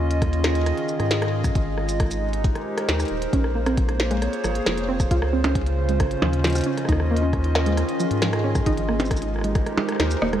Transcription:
Already playing: analog synth bass D#2, ambient pad D#3 C#4 F4 D#5
0.11 closed hi-hat
0.22 ambient pad G#4, kick, cross-stick, closed hi-hat
0.33 closed hi-hat
0.44 cross-stick, snare
0.55 closed hi-hat
0.66 cross-stick, closed hi-hat
0.78 closed hi-hat
0.89 shaker
1.00 analog synth bass G#2, cross-stick, closed hi-hat
1.11 snare, closed hi-hat
1.22 cross-stick, closed hi-hat
1.44 kick, cross-stick, closed hi-hat, shaker
1.55 analog synth bass G#1, ambient pad G#3, kick, closed hi-hat
1.72 ambient pad D#4
1.78 cross-stick
1.89 closed hi-hat, shaker
2.00 ambient pad G4, kick, cross-stick, closed hi-hat
2.11 closed hi-hat, shaker
2.33 ambient pad A#4 C5, closed hi-hat
2.44 kick, closed hi-hat
2.55 cross-stick, closed hi-hat
2.78 cross-stick, closed hi-hat
2.89 analog synth bass D#2, snare, closed hi-hat
3.00 cross-stick, closed hi-hat, shaker
3.03 closed hi-hat
3.05 closed hi-hat
3.08 analog synth bass D#1, closed hi-hat
3.22 closed hi-hat
3.33 analog synth bass A#1, ambient pad A#3, synth arpeggio sound C#4, kick, closed hi-hat
3.44 cross-stick
3.55 synth arpeggio sound A#3
3.66 synth arpeggio sound C4, cross-stick, closed hi-hat
3.71 ambient pad F4
3.76 ambient pad C#5, kick, closed hi-hat
3.89 ambient pad G#4, cross-stick, closed hi-hat
4.00 snare
4.11 synth arpeggio sound G#3, closed hi-hat
4.22 cross-stick, closed hi-hat
4.33 closed hi-hat
4.44 analog synth bass G#1, synth arpeggio sound F3, cross-stick, shaker
4.55 closed hi-hat
4.66 analog synth bass F1, synth arpeggio sound F3, cross-stick, snare, closed hi-hat
4.78 closed hi-hat
4.89 synth arpeggio sound C4
5.00 kick, cross-stick, closed hi-hat, shaker
5.11 analog synth bass C#2, ambient pad C#3, synth arpeggio sound F4, kick, closed hi-hat
5.19 ambient pad C#4, cross-stick
5.33 synth arpeggio sound C4
5.44 synth arpeggio sound C#4, cross-stick, closed hi-hat, percussion blips
5.55 kick, closed hi-hat
5.66 closed hi-hat
5.89 synth arpeggio sound G#3, ambient pad D#5, closed hi-hat
6.00 analog synth bass G#1, kick, cross-stick, closed hi-hat
6.11 closed hi-hat
6.22 analog synth bass D#2, synth arpeggio sound F3, cross-stick, percussion blips
6.33 closed hi-hat
6.44 synth arpeggio sound F3, snare, closed hi-hat
6.47 closed hi-hat
6.50 closed hi-hat
6.53 cross-stick, closed hi-hat
6.55 closed hi-hat, shaker
6.58 closed hi-hat
6.61 closed hi-hat
6.64 synth arpeggio sound C#4, closed hi-hat
6.78 cross-stick, closed hi-hat
6.85 analog synth bass D#2, ambient pad D#3, synth arpeggio sound D#4, kick, cross-stick, closed hi-hat
6.92 cross-stick
7.00 cross-stick
7.11 synth arpeggio sound A#3
7.16 closed hi-hat
7.22 synth arpeggio sound C#4
7.33 kick, cross-stick, closed hi-hat
7.44 closed hi-hat
7.55 cross-stick, snare
7.66 synth arpeggio sound G#3, ambient pad G#4, closed hi-hat
7.78 cross-stick, closed hi-hat
7.89 closed hi-hat
8.00 synth arpeggio sound F3, shaker
8.11 analog synth bass G#2, closed hi-hat
8.22 synth arpeggio sound F3, cross-stick, snare, closed hi-hat
8.33 cross-stick, closed hi-hat
8.44 synth arpeggio sound C#4
8.55 kick, cross-stick, shaker
8.66 analog synth bass G#1, ambient pad G#3, synth arpeggio sound D#4, kick, closed hi-hat
8.78 closed hi-hat
8.89 synth arpeggio sound A#3, ambient pad D#4, cross-stick
9.00 synth arpeggio sound C4, closed hi-hat, percussion blips, shaker
9.05 shaker
9.10 ambient pad G4, kick, cross-stick, closed hi-hat, shaker
9.16 shaker
9.22 closed hi-hat
9.36 ambient pad A#4, cross-stick
9.39 cross-stick
9.41 synth arpeggio sound G#3, cross-stick, closed hi-hat
9.46 ambient pad C5
9.55 kick, cross-stick, closed hi-hat
9.66 cross-stick, closed hi-hat
9.77 synth arpeggio sound G#3, percussion blips
9.89 cross-stick, closed hi-hat
9.92 cross-stick
9.96 cross-stick
10.00 analog synth bass D#2, synth arpeggio sound D#4, cross-stick, snare, closed hi-hat
10.07 cross-stick, closed hi-hat, shaker
10.22 analog synth bass D#1, synth arpeggio sound A#3, cross-stick
10.33 synth arpeggio sound G#3, cross-stick, closed hi-hat

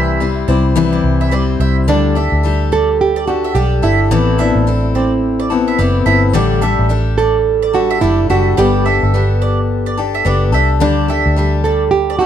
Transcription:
Already playing: fingered electric bass C2, steel-string acoustic guitar C3 E3 G3 C4 E4 C5, mandolin E5
0.20 steel-string acoustic guitar G3 C4 E4 C5
0.48 fingered electric bass C2, steel-string acoustic guitar G3 C4 E4 C5, mandolin D5
0.75 steel-string acoustic guitar C3 E3 G3 C4 E4 C5
0.93 mandolin D5
1.04 fingered electric bass C2
1.21 mandolin E5
1.31 steel-string acoustic guitar G3 C4 E4 C5, mandolin D5
1.60 fingered electric bass C2, mandolin E5
1.87 fingered electric bass D2, steel-string acoustic guitar D3 G3 D4 G4 A4, nylon-string guitar D4, mandolin D5
2.15 steel-string acoustic guitar D4 G4 A4, mandolin E5
2.32 fingered electric bass D2
2.43 steel-string acoustic guitar G3 D4 G4 A4
2.72 nylon-string guitar A4, mandolin D5
3.01 nylon-string guitar G4
3.16 mandolin D5
3.27 steel-string acoustic guitar D4 G4 A4, nylon-string guitar F#4
3.44 mandolin E5
3.55 fingered electric bass B1, steel-string acoustic guitar G3 D4 G4 A4, nylon-string guitar G4, mandolin D5
3.82 fingered electric bass G1, steel-string acoustic guitar D4 G4 A4, nylon-string guitar E4, mandolin E5
4.11 fingered electric bass A1, steel-string acoustic guitar A2 E3 B3 C4 E4 A4, mandolin D5
4.38 steel-string acoustic guitar B3 C4 E4 A4, nylon-string guitar D4, mandolin E5
4.55 fingered electric bass A1
4.67 steel-string acoustic guitar C4 E4 A4
4.95 nylon-string guitar C4, mandolin D5
5.40 mandolin D5
5.50 steel-string acoustic guitar B3 C4 E4 A4
5.68 mandolin E5
5.79 fingered electric bass F#1, steel-string acoustic guitar B3 C4 E4 A4, mandolin D5
6.06 fingered electric bass G1, steel-string acoustic guitar B3 C4 E4 A4, mandolin E5
6.33 fingered electric bass A1, steel-string acoustic guitar A2 D3 G3 D4 G4 A4, mandolin D5
6.61 steel-string acoustic guitar G3 D4 G4 A4, mandolin E5
6.79 fingered electric bass A1
6.89 steel-string acoustic guitar G3 D4 G4 A4
7.18 nylon-string guitar A4, mandolin D5
7.62 mandolin D5
7.73 steel-string acoustic guitar G3 D4 G4 A4, nylon-string guitar F#4
7.90 mandolin E5
8.01 fingered electric bass F#1, steel-string acoustic guitar G3 D4 G4 A4, nylon-string guitar E4, mandolin D5
8.30 fingered electric bass F#1, steel-string acoustic guitar G3 D4 G4 A4, nylon-string guitar F#4, mandolin E5
8.57 fingered electric bass G1, steel-string acoustic guitar G3 B3 D4 G4 A4, nylon-string guitar G4, mandolin D5
8.85 steel-string acoustic guitar D4 G4 A4, mandolin E5
9.03 fingered electric bass G1
9.14 steel-string acoustic guitar B3 D4 G4 A4
9.42 mandolin D5
9.86 mandolin D5
9.97 steel-string acoustic guitar D4 G4 A4
10.15 mandolin E5
10.25 fingered electric bass F#1, steel-string acoustic guitar B3 D4 G4 A4, mandolin D5
10.52 fingered electric bass C2, steel-string acoustic guitar D4 G4 A4, mandolin E5
10.80 fingered electric bass D2, steel-string acoustic guitar D3 G3 D4 G4 A4, nylon-string guitar D4, mandolin D5
11.08 steel-string acoustic guitar D4 G4 A4, mandolin E5
11.26 fingered electric bass D2
11.36 steel-string acoustic guitar G3 D4 G4 A4
11.64 nylon-string guitar A4, mandolin D5
11.91 nylon-string guitar G4
12.10 mandolin D5
12.19 nylon-string guitar F#4, steel-string acoustic guitar G4 A4

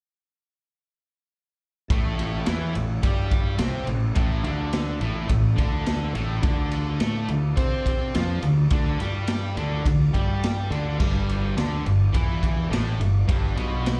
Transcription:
1.88 fingered electric bass A1, distorted electric guitar A2 A3, tonewheel organ E4 A4 C#5, kick, ride
2.19 ride
2.46 fingered electric bass E2, distorted electric guitar E3 E4, snare, ride
2.75 fingered electric bass A1, distorted electric guitar A2, ride
3.03 fingered electric bass G2, distorted electric guitar G3 G4, kick, ride
3.31 kick, ride
3.58 fingered electric bass C2, distorted electric guitar C3 C4, snare, ride
3.87 fingered electric bass A1, distorted electric guitar A2, ride
4.14 fingered electric bass A1, distorted electric guitar A2 A3, tonewheel organ E4 A4, kick, ride
4.44 fingered electric bass D2, distorted electric guitar D3 D4, ride
4.73 snare, ride
5.01 fingered electric bass A1, distorted electric guitar A2 A3, ride
5.29 fingered electric bass A1, distorted electric guitar A2, kick, ride
5.55 fingered electric bass D2, distorted electric guitar D3 D4, kick, ride
5.86 snare, ride
6.14 fingered electric bass A1, distorted electric guitar A2 A3, ride
6.42 fingered electric bass D2, distorted electric guitar D3 D4, tonewheel organ D4 A4 D5, kick, ride
6.71 ride
7.00 fingered electric bass A2, distorted electric guitar A3 A4, snare, ride
7.28 fingered electric bass D2, distorted electric guitar D3, ride
7.56 fingered electric bass C3, distorted electric guitar C4 C5, kick, ride
7.86 kick, ride
8.15 fingered electric bass F2, distorted electric guitar F3 F4, snare, ride
8.42 fingered electric bass D2, distorted electric guitar D3, ride
8.70 fingered electric bass D2, distorted electric guitar D3 D4, tonewheel organ D4 A4 D5, kick, ride
8.99 fingered electric bass G2, distorted electric guitar G3 G4, ride
9.27 snare, ride
9.57 fingered electric bass D2, distorted electric guitar D3 D4, ride
9.85 fingered electric bass D2, distorted electric guitar D3, kick, ride
10.13 fingered electric bass G2, distorted electric guitar G3 G4, kick, ride
10.44 snare, ride
10.70 fingered electric bass D2, distorted electric guitar D3 D4, ride
10.98 fingered electric bass G1, distorted electric guitar G2 G3, tonewheel organ D4 G4 D5, kick, crash
11.29 ride
11.56 fingered electric bass D2, distorted electric guitar D3 D4, snare, ride
11.85 fingered electric bass G1, distorted electric guitar G2, ride
12.13 fingered electric bass E2, distorted electric guitar E3 E4, kick, ride
12.43 kick, ride
12.70 fingered electric bass A1, distorted electric guitar A2 A3, snare, ride
12.99 fingered electric bass G1, distorted electric guitar G2, ride
13.28 fingered electric bass G1, distorted electric guitar G2 G3, tonewheel organ D4 G4, kick, ride
13.55 fingered electric bass B1, distorted electric guitar B2 B3, ride
13.86 snare, ride

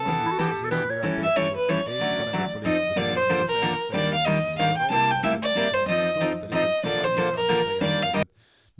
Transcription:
Already playing: violin A4
0.06 upright bass E2, steel-string acoustic guitar E3 B3 D4 G4
0.26 clarinet E4
0.32 clarinet F#4
0.38 steel-string acoustic guitar E3 B3 D4 G4, clarinet G4
0.64 clarinet A4
0.71 steel-string acoustic guitar E3 B3 D4 G4, clarinet B4
0.90 clarinet C#5
1.03 upright bass A1, steel-string acoustic guitar E3 G3 C#4 E4 A4
1.24 violin E5
1.36 steel-string acoustic guitar E3 G3 C#4 E4 A4, violin C#5
1.56 violin B4
1.69 steel-string acoustic guitar E3 G3 C#4 E4 A4, violin C#5
1.88 violin D5
1.99 upright bass D2, steel-string acoustic guitar D3 F#3 A3 C#4 F#4
2.33 steel-string acoustic guitar D3 F#3 A3 C#4 F#4
2.64 upright bass F2, steel-string acoustic guitar F3 C4 D#4 A4, violin D#5
2.96 upright bass A#1, steel-string acoustic guitar D3 F3 A#3 D4 A4, violin D5
3.17 violin C5
3.29 steel-string acoustic guitar D3 F3 A#3 D4 A4
3.49 violin A#4
3.62 steel-string acoustic guitar D3 F3 A#3 D4 A4
3.93 upright bass D#2, steel-string acoustic guitar D#3 G3 A#3 D4 G4, violin D5
4.14 violin F5
4.25 steel-string acoustic guitar D#3 G3 A#3 D4 G4, violin D#5
4.58 steel-string acoustic guitar D#3 G3 A#3 D4 G4, violin F5
4.77 violin G5
4.90 upright bass C2, steel-string acoustic guitar C3 G3 A#3 E4 G4, violin A5
5.11 violin G5
5.23 upright bass D2, steel-string acoustic guitar C3 G3 A#3 E4 G4, violin E5
5.43 violin D5
5.55 upright bass E2, steel-string acoustic guitar C3 G3 A#3 E4 G4
5.74 violin C5
5.86 upright bass F2, steel-string acoustic guitar F3 C4 D#4, violin D#5
5.90 steel-string acoustic guitar A4
6.20 steel-string acoustic guitar F3 C4 D#4 A4
6.52 steel-string acoustic guitar F3 C4 D#4 A4, violin D#5
6.83 upright bass A#1, steel-string acoustic guitar D3 F3 A#3 D4 A4, violin D5
7.04 violin C5
7.17 steel-string acoustic guitar D3 F3 A#3 D4 A4
7.37 violin A#4
7.48 steel-string acoustic guitar D3 F3 A#3 D4 A4
7.81 upright bass D#2, steel-string acoustic guitar D#3 G3 A#3 D4 G4, violin D5
8.03 violin F5
8.13 steel-string acoustic guitar D#3 G3 A#3 D4 G4, violin D#5

